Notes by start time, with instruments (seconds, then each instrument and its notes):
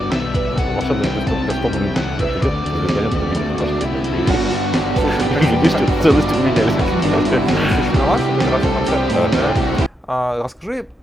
Already playing: overdriven electric guitar G3 B3 D4, clean electric guitar B3 D4, twelve-string acoustic guitar F#4, lead electric guitar D5
0.11 fingered electric bass B1, overdriven electric guitar D3 G3 B3 D4, twelve-string acoustic guitar A4, lead electric guitar E5, snare, closed hi-hat
0.34 overdriven electric guitar G3 B3 D4, twelve-string acoustic guitar B4, kick, closed hi-hat
0.57 fingered electric bass C2, overdriven electric guitar C3 G3 C4 E4, clean electric guitar A3, twelve-string acoustic guitar A4, lead electric guitar F#5, kick, closed hi-hat
0.81 fingered electric bass C2, overdriven electric guitar G3 C4 E4, closed hi-hat
1.03 fingered electric bass C2, overdriven electric guitar C3 G3 C4 E4, twelve-string acoustic guitar B4, lead electric guitar G5, snare, closed hi-hat
1.27 fingered electric bass C2, overdriven electric guitar G3 C4 E4, twelve-string acoustic guitar A4, lead electric guitar A5, kick, closed hi-hat
1.49 fingered electric bass C2, twelve-string acoustic guitar G4, lead electric guitar G5, closed hi-hat
1.72 fingered electric bass C2, closed hi-hat
1.95 fingered electric bass C2, overdriven electric guitar C3 G3 C4 E4, twelve-string acoustic guitar A4, lead electric guitar F#5, snare, closed hi-hat
2.18 overdriven electric guitar G3 C4 E4, twelve-string acoustic guitar B4, lead electric guitar E5, kick, closed hi-hat
2.41 fingered electric bass D2, overdriven electric guitar D3 A3 C4 F#4, clean electric guitar D3 A3 C4, lead electric guitar D5, kick, closed hi-hat
2.64 fingered electric bass D2, overdriven electric guitar A3 C4 F#4, closed hi-hat
2.87 fingered electric bass D2, overdriven electric guitar D3 A3 C4 F#4, twelve-string acoustic guitar A4, snare, closed hi-hat
3.10 fingered electric bass D2, overdriven electric guitar A3 C4 F#4, twelve-string acoustic guitar G4, kick, closed hi-hat
3.35 fingered electric bass D2, twelve-string acoustic guitar F#4, closed hi-hat
3.58 fingered electric bass D2, lead electric guitar D4, closed hi-hat
3.80 fingered electric bass C2, overdriven electric guitar D3 A3 C4 F#4, twelve-string acoustic guitar G4, closed hi-hat
3.85 lead electric guitar E4
4.03 overdriven electric guitar A3 C4 F#4, twelve-string acoustic guitar A4, closed hi-hat
4.26 fingered electric bass G1, overdriven electric guitar G2 D3 G3 B3 D4, clean electric guitar G3 B3 D4 F#4, twelve-string acoustic guitar F#4, kick, open hi-hat, crash
4.30 lead electric guitar F#4
4.49 fingered electric bass G2, overdriven electric guitar G3 B3 D4, clean electric guitar B3 D4 F#4, open hi-hat
4.72 fingered electric bass G1, overdriven electric guitar D3 G3 B3 D4, clean electric guitar G3 B3 D4 F#4, twelve-string acoustic guitar G4, snare, open hi-hat
4.95 fingered electric bass G1, overdriven electric guitar G2 D3 G3, clean electric guitar B3 D4 F#4, lead electric guitar A4, twelve-string acoustic guitar B4, kick, open hi-hat
5.18 fingered electric bass G1, overdriven electric guitar G2 D3 G3 B3 D4, clean electric guitar G3 B3 D4 F#4, lead electric guitar G4, twelve-string acoustic guitar F#5, open hi-hat
5.31 snare
5.41 fingered electric bass E2, clean electric guitar B3 D4 F#4, open hi-hat
5.64 fingered electric bass G1, overdriven electric guitar G2 D3 G3 B3 D4, clean electric guitar G3 B3 D4 F#4, twelve-string acoustic guitar G4, snare, open hi-hat
5.87 fingered electric bass G1, clean electric guitar B3 D4 F#4, twelve-string acoustic guitar F#4, lead electric guitar F#4, kick, open hi-hat
6.10 fingered electric bass G1, overdriven electric guitar G2 D3 G3 B3, clean electric guitar G3 B3 D4 F#4, lead electric guitar D4, twelve-string acoustic guitar F#4, kick, open hi-hat
6.14 overdriven electric guitar D4
6.33 fingered electric bass G1, overdriven electric guitar G3 B3 D4, clean electric guitar B3 D4 F#4, open hi-hat
6.46 lead electric guitar E4
6.56 fingered electric bass G1, overdriven electric guitar D3 G3 B3 D4, clean electric guitar G3 B3 D4 F#4, twelve-string acoustic guitar G4, snare, open hi-hat
6.78 fingered electric bass E1, overdriven electric guitar D3 G3, clean electric guitar B3 D4 F#4, lead electric guitar F#4, twelve-string acoustic guitar B4, kick, open hi-hat
6.82 overdriven electric guitar G2
7.02 fingered electric bass G1, overdriven electric guitar G2 D3 G3 B3 D4, clean electric guitar G3 B3 D4 F#4, lead electric guitar D4, twelve-string acoustic guitar F#4, open hi-hat
7.14 snare
7.25 fingered electric bass G1, clean electric guitar B3 D4 F#4, lead electric guitar E4, open hi-hat
7.47 fingered electric bass G1, overdriven electric guitar G2 D3 G3 B3, clean electric guitar G3 B3 D4 F#4, lead electric guitar F#4, twelve-string acoustic guitar G4, snare, open hi-hat
7.52 overdriven electric guitar D4
7.71 fingered electric bass B1, clean electric guitar B3 D4 F#4, twelve-string acoustic guitar F#4, kick, open hi-hat
7.94 fingered electric bass C2, clean electric guitar C3 E3 A3 D4 G4, overdriven electric guitar C3 G3 C4 E4, twelve-string acoustic guitar G4, lead electric guitar G4, kick, open hi-hat
8.17 fingered electric bass C3, clean electric guitar A3 D4 G4, overdriven electric guitar C4 E4, open hi-hat
8.22 overdriven electric guitar G3
8.40 fingered electric bass C2, overdriven electric guitar C3 G3 C4 E4, clean electric guitar E3 A3 D4 G4, lead electric guitar G4, twelve-string acoustic guitar A4, snare, open hi-hat
8.63 fingered electric bass C2, overdriven electric guitar C3 G3 C4, clean electric guitar A3 D4 G4, lead electric guitar A4, twelve-string acoustic guitar C5, kick, open hi-hat
8.86 fingered electric bass C2, overdriven electric guitar C3 G3 C4 E4, clean electric guitar C3 E3 A3 D4 G4, twelve-string acoustic guitar G4, lead electric guitar G4, open hi-hat
9.10 fingered electric bass A2, clean electric guitar A3 D4 G4, open hi-hat
9.32 fingered electric bass C2, overdriven electric guitar C3 G3 C4 E4, clean electric guitar E3 A3 D4 G4, twelve-string acoustic guitar A4, snare, open hi-hat
9.55 fingered electric bass C2, clean electric guitar A3 D4 G4, lead electric guitar F#4, twelve-string acoustic guitar G4, kick, open hi-hat
9.78 fingered electric bass C2, overdriven electric guitar C3 G3 C4 E4, clean electric guitar C3 E3 A3 D4 G4, lead electric guitar E4, twelve-string acoustic guitar G4, kick, open hi-hat